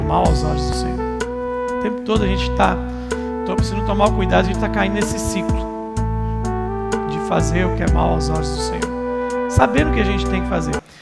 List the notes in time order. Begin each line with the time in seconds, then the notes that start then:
Already playing: A1 A3 E4
0.02 A4, floor tom
0.25 B1 B3 F#4, kick, closed hi-hat, crash
0.73 B3, closed hi-hat
0.98 A4
1.20 B3 B4, cross-stick, closed hi-hat
1.68 B3, closed hi-hat
2.16 B1 B3 B4, kick, closed hi-hat
2.63 B3, closed hi-hat
3.11 C#2 B3 A4, cross-stick, closed hi-hat
3.58 A1 A3, kick, closed hi-hat
4.06 A1 A3 F#4, closed hi-hat
4.54 A3 E4, closed hi-hat
5.01 A3 E4, cross-stick, closed hi-hat
5.49 A3, kick, closed hi-hat
5.97 A1 A3, closed hi-hat
6.44 A3 F#4, closed hi-hat
6.68 G4
6.92 A3, cross-stick, closed hi-hat
7.39 A1 E4, closed hi-hat
7.63 A4
7.87 B1 B3 G4 B4 D5 G5 D6, kick, closed hi-hat
8.35 B3, closed hi-hat
8.57 A4
8.81 B3 B4, cross-stick, closed hi-hat
9.30 B3, closed hi-hat
9.76 B1 B3 G4, kick, closed hi-hat
10.25 B3, closed hi-hat
10.71 C#2 B3 A4, cross-stick, closed hi-hat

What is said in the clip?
mal aos olhos do Senhor. O tempo todo a gente está, se não tomar cuidado, a gente está caindo nesse ciclo de fazer o que é mal aos olhos do Senhor. Sabendo o que a gente tem que fazer.